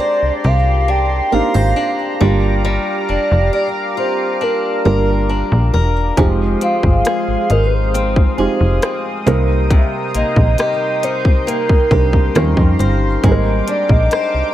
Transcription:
0.00 2.20 G#3 medium
0.00 0.54 A#3 medium
0.00 0.55 C4 medium
0.00 0.55 D4 medium
0.00 0.88 D4 medium
0.00 0.55 D#4 medium
0.00 0.55 G4 medium
0.00 2.16 G4 medium
0.00 1.32 C5 medium
0.00 0.47 D5 loud
0.00 2.18 D5 medium
0.00 6.14 A#5 medium
0.00 2.18 C6 medium
0.22 0.31 C2 soft
0.44 1.21 C2 medium
0.44 3.94 G4 medium
0.44 0.91 F5 loud
0.88 1.76 D4 medium
0.88 1.35 G5 loud
1.32 1.42 G#1 soft
1.32 2.19 A#3 medium
1.32 2.21 C4 medium
1.32 2.20 D4 medium
1.32 2.21 D#4 medium
1.32 2.21 G4 medium
1.32 1.54 A#4 medium
1.32 2.21 F5 loud
1.54 1.74 G#1 medium
1.54 2.29 C5 medium
1.76 3.08 D4 medium
2.20 2.78 G1 loud
2.20 3.63 G3 medium
2.20 2.63 G3 medium
2.20 3.63 A#3 medium
2.20 3.64 D4 medium
2.20 3.64 F4 medium
2.20 6.14 G4 medium
2.20 3.64 G4 medium
2.20 6.14 F5 medium
2.20 6.14 D6 medium
2.65 6.18 G3 medium
3.09 3.18 F1 soft
3.09 4.40 D4 medium
3.09 3.51 D5 loud
3.31 3.50 F1 medium
3.53 4.84 A#4 medium
3.53 3.68 D5 loud
3.97 7.06 F4 medium
3.97 4.44 C5 medium
4.41 5.28 D4 medium
4.41 5.30 A#4 medium
4.85 5.43 G1 medium
4.85 5.92 G3 medium
4.85 5.92 A#3 medium
4.85 5.93 D4 medium
4.85 5.93 F4 medium
4.85 5.72 A#4 medium
4.85 5.93 A#4 medium
5.29 6.26 D4 medium
5.52 5.71 A#1 loud
5.74 6.12 E1 medium
5.74 6.26 A#4 medium
6.17 6.56 F1 loud
6.17 9.35 F3 medium
6.17 7.60 G#3 medium
6.17 9.23 G#3 medium
6.17 7.60 C4 medium
6.17 7.61 D#4 medium
6.17 7.61 F4 medium
6.17 7.61 G4 loud
6.17 9.23 F5 medium
6.17 14.53 C6 medium
6.17 12.31 D#6 medium
6.17 kick loud
6.17 closed hi-hat medium
6.61 7.94 C4 medium
6.61 6.83 F5 loud
6.61 closed hi-hat medium
6.83 7.03 G1 medium
6.83 7.53 F5 loud
6.83 kick medium
7.05 8.37 G#4 medium
7.05 cross-stick loud
7.05 closed hi-hat medium
7.28 7.37 G#1 soft
7.50 8.27 G#1 medium
7.50 11.00 D#4 medium
7.50 7.68 A#4 medium
7.50 closed hi-hat medium
7.66 7.75 B4 medium
7.74 8.61 C5 medium
7.94 8.82 C4 medium
7.94 closed hi-hat medium
8.16 kick medium
8.37 8.47 F1 soft
8.37 9.26 G#3 medium
8.37 9.25 C4 medium
8.37 9.26 D#4 medium
8.37 9.27 F4 medium
8.37 9.27 G4 medium
8.37 9.35 G#4 medium
8.61 8.80 F1 medium
8.82 10.14 C4 medium
8.82 cross-stick loud
8.82 closed hi-hat medium
9.26 9.84 C2 loud
9.26 9.69 C3 medium
9.26 10.69 G3 medium
9.26 10.70 A#3 medium
9.26 10.69 C4 medium
9.26 10.70 D#4 medium
9.26 12.32 A#4 medium
9.26 10.70 A#4 loud
9.26 12.32 G5 medium
9.26 closed hi-hat medium
9.70 12.44 C3 medium
9.70 kick loud
9.70 closed hi-hat medium
10.15 10.24 A#1 soft
10.15 11.47 A#3 medium
10.15 10.57 D#5 loud
10.15 closed hi-hat medium
10.36 10.56 A#1 medium
10.36 kick medium
10.58 11.91 G4 medium
10.58 11.06 D#5 loud
10.58 cross-stick loud
10.58 closed hi-hat medium
11.03 13.67 D#4 medium
11.03 11.50 C5 medium
11.03 closed hi-hat medium
11.25 kick medium
11.47 12.82 A#3 medium
11.47 12.36 A#4 medium
11.47 closed hi-hat medium
11.69 kick medium
11.91 12.29 C2 medium
11.91 12.35 G3 medium
11.91 12.34 C4 medium
11.91 12.36 D4 medium
11.91 12.36 D#4 medium
11.91 13.26 G4 medium
11.91 12.35 A#4 medium
11.91 kick medium
12.13 kick medium
12.35 12.55 D#2 loud
12.35 13.71 D#3 medium
12.35 12.42 F3 medium
12.35 13.07 C4 medium
12.35 13.07 C#4 medium
12.35 13.07 F4 medium
12.35 13.23 G4 medium
12.35 13.08 A#4 medium
12.35 13.23 F5 medium
12.35 13.23 A#5 medium
12.35 cross-stick loud
12.35 closed hi-hat medium
12.41 13.10 G3 medium
12.57 12.76 F2 medium
12.57 kick medium
12.79 13.18 G1 medium
12.79 13.71 C5 medium
12.79 closed hi-hat medium
13.23 13.62 G#1 loud
13.23 14.53 G3 medium
13.23 14.53 G#3 medium
13.23 14.53 A#3 medium
13.23 14.53 C4 medium
13.23 14.53 D#4 medium
13.23 13.31 G#4 medium
13.23 14.53 A#4 medium
13.23 14.53 G5 medium
13.23 14.53 D6 medium
13.23 kick loud
13.23 closed hi-hat medium
13.32 14.53 A#4 loud
13.68 14.53 D4 medium
13.68 13.93 D5 loud
13.68 closed hi-hat medium
13.89 14.09 A#1 medium
13.89 14.53 D#5 loud
13.89 kick medium
14.11 14.53 C5 medium
14.11 cross-stick loud
14.11 closed hi-hat medium
14.34 14.43 C2 soft

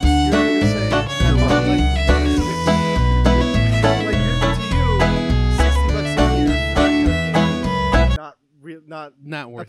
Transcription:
0.02 0.44 D2 medium
0.02 0.30 D3 loud
0.02 0.31 F#5 loud
0.31 0.47 D3 medium
0.31 0.48 A3 medium
0.31 0.40 A3 medium
0.31 0.48 D4 loud
0.31 0.40 D4 medium
0.31 0.46 F#4 medium
0.31 0.40 F#4 medium
0.31 0.64 E5 medium
0.48 0.62 D4 soft
0.48 0.61 F#4 medium
0.61 1.03 A1 loud
0.61 0.89 G#2 medium
0.61 0.93 D5 loud
0.90 1.19 C#3 medium
0.90 0.99 A3 medium
0.90 0.99 D4 medium
0.90 0.99 F#4 medium
0.90 1.07 A4 loud
1.08 1.34 C#5 loud
1.20 1.41 B1 medium
1.20 1.76 B2 medium
1.37 1.49 D5 loud
1.48 1.75 B1 medium
1.48 1.64 D3 medium
1.48 1.64 B3 medium
1.48 1.57 B3 medium
1.48 1.65 D4 medium
1.48 1.57 D4 medium
1.48 1.63 F#4 medium
1.48 1.57 F#4 medium
1.48 1.68 D5 medium
1.64 1.78 D4 soft
1.64 1.78 F#4 medium
1.64 1.97 F#5 medium
1.78 2.04 C#2 medium
1.78 2.34 F#2 medium
1.96 2.11 E5 loud
2.07 2.33 D2 medium
2.07 2.23 D3 medium
2.07 2.23 B3 medium
2.07 2.16 B3 medium
2.07 2.23 D4 loud
2.07 2.16 D4 medium
2.07 2.22 F#4 medium
2.07 2.16 F#4 medium
2.07 2.27 D5 loud
2.24 2.37 D4 soft
2.24 2.37 F#4 medium
2.24 2.38 C#5 medium
2.37 2.93 E2 medium
2.37 2.78 E2 medium
2.37 3.22 B4 loud
2.66 2.94 E3 medium
2.66 2.94 G#3 medium
2.66 2.95 B3 medium
2.66 2.74 B3 medium
2.66 2.95 E4 medium
2.66 2.74 E4 medium
2.96 3.37 B1 medium
2.96 3.52 B2 medium
3.24 3.40 E3 medium
3.24 3.40 G#3 medium
3.24 3.41 B3 medium
3.24 3.32 B3 medium
3.24 3.39 E4 loud
3.24 3.33 E4 medium
3.24 3.43 B4 medium
3.40 3.54 B3 soft
3.40 3.54 E4 medium
3.40 3.57 C#5 medium
3.54 3.95 A1 medium
3.54 4.10 A2 medium
3.54 3.70 E5 loud
3.71 3.83 E5 loud
3.83 3.98 E3 medium
3.83 3.93 A3 medium
3.83 3.99 A3 medium
3.83 3.91 A3 medium
3.83 3.99 C#4 medium
3.83 3.91 C#4 medium
3.83 3.93 E4 medium
3.83 3.97 E4 loud
3.83 3.91 E4 medium
3.83 3.93 C#5 loud
3.83 4.02 F#5 medium
3.83 3.94 A5 loud
3.99 4.13 C#4 soft
3.99 4.12 E4 medium
3.99 4.15 E5 medium
4.13 4.54 E1 medium
4.13 4.41 G#2 medium
4.13 4.58 C#5 medium
4.41 4.70 F#2 medium
4.41 4.51 A3 medium
4.41 4.49 A3 medium
4.41 4.49 C#4 medium
4.41 4.52 E4 medium
4.41 4.50 E4 medium
4.41 4.52 C#5 medium
4.41 4.52 A5 loud
4.58 4.73 C#5 medium
4.71 5.12 E1 medium
4.71 5.27 E2 medium
4.71 5.02 B4 medium
4.99 5.15 E3 medium
4.99 5.16 G#3 medium
4.99 5.10 B3 medium
4.99 5.16 B3 medium
4.99 5.08 B3 medium
4.99 5.10 E4 loud
4.99 5.15 E4 loud
4.99 5.08 E4 medium
4.99 5.59 G#4 medium
4.99 5.10 B4 loud
4.99 5.10 G#5 loud
5.16 5.30 B3 soft
5.16 5.29 E4 medium
5.29 5.54 B1 medium
5.29 5.58 B2 medium
5.58 5.84 C#2 medium
5.58 5.87 C#3 medium
5.58 5.68 B3 medium
5.58 5.66 B3 medium
5.58 5.69 E4 loud
5.58 5.67 E4 medium
5.58 5.69 B4 medium
5.58 5.77 C#5 loud
5.58 5.69 G#5 loud
5.76 5.91 B4 medium
5.88 6.09 D2 loud
5.88 6.16 D3 medium
5.88 6.07 D5 medium
6.05 6.18 E5 loud
6.17 6.43 B1 medium
6.17 6.33 D3 medium
6.17 6.27 A3 medium
6.17 6.33 A3 medium
6.17 6.25 A3 medium
6.17 6.33 D4 medium
6.17 6.25 D4 medium
6.17 6.27 F#4 medium
6.17 6.32 F#4 medium
6.17 6.25 F#4 medium
6.17 6.27 D5 loud
6.17 6.28 F#5 medium
6.17 6.45 F#5 medium
6.33 6.47 D4 medium
6.33 6.46 F#4 medium
6.47 6.72 C#2 medium
6.47 7.03 A2 loud
6.47 6.74 E5 loud
6.75 7.01 D2 medium
6.75 7.04 D3 medium
6.75 6.86 A3 medium
6.75 7.04 A3 medium
6.75 6.84 A3 medium
6.75 7.05 D4 loud
6.75 6.84 D4 medium
6.75 6.86 F#4 medium
6.75 6.84 F#4 medium
6.75 7.05 F#4 medium
6.75 6.86 D5 medium
6.75 7.04 E5 loud
6.75 6.86 F#5 medium
7.06 7.47 E2 medium
7.06 7.62 E2 medium
7.06 7.33 E5 loud
7.34 7.50 E3 medium
7.34 7.50 G#3 medium
7.34 7.44 B3 medium
7.34 7.42 B3 medium
7.34 7.50 B3 medium
7.34 7.44 E4 medium
7.34 7.43 E4 medium
7.34 7.49 E4 medium
7.34 7.44 B4 loud
7.34 7.62 C#5 medium
7.34 7.45 G#5 loud
7.50 7.64 B3 medium
7.50 7.63 E4 medium
7.64 7.89 C#2 medium
7.64 7.92 F#2 medium
7.64 7.95 B4 medium
7.92 8.16 B1 medium
7.92 8.16 G#2 medium
7.92 8.03 B3 medium
7.92 8.01 B3 medium
7.92 8.03 E4 loud
7.92 8.01 E4 medium
7.92 8.03 B4 medium
7.92 8.08 E5 medium
7.92 8.03 G#5 medium
8.09 8.16 C#5 medium

